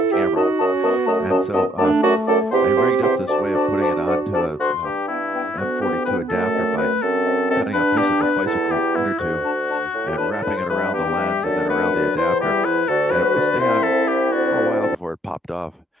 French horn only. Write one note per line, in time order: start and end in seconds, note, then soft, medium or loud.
0.00 0.38 E4 medium
0.37 0.62 D#4 medium
0.60 0.85 C#4 medium
0.84 1.08 B3 medium
1.07 1.30 A3 medium
1.30 1.41 C#4 medium
1.54 1.65 B3 medium
1.78 2.54 A3 medium
2.52 3.29 C4 medium
3.29 4.44 D4 medium
5.10 5.19 B3 soft
5.35 5.44 B3 soft
5.84 5.92 B3 soft
6.09 6.17 B3 soft
6.56 6.64 C4 soft
6.79 6.88 C4 soft
7.27 7.35 C4 soft
7.51 7.59 C4 medium
7.98 8.07 B3 soft
8.22 8.30 B3 soft
8.71 8.79 B3 soft
8.95 9.03 B3 soft
9.44 9.53 D4 soft
9.70 9.79 D4 soft
10.19 10.28 D4 soft
10.45 10.54 D4 soft
10.70 10.97 G3 soft
10.95 11.21 B3 soft
11.19 11.45 G3 soft
11.45 11.71 F#3 soft
11.70 11.95 A3 soft
11.93 12.18 F#3 soft
12.18 12.43 E3 soft
12.41 12.66 G3 soft
12.65 12.88 E3 soft
12.88 13.14 D3 soft
13.13 13.37 F#3 soft
13.36 13.60 D3 soft
13.61 14.30 C4 medium
14.33 14.95 C4 soft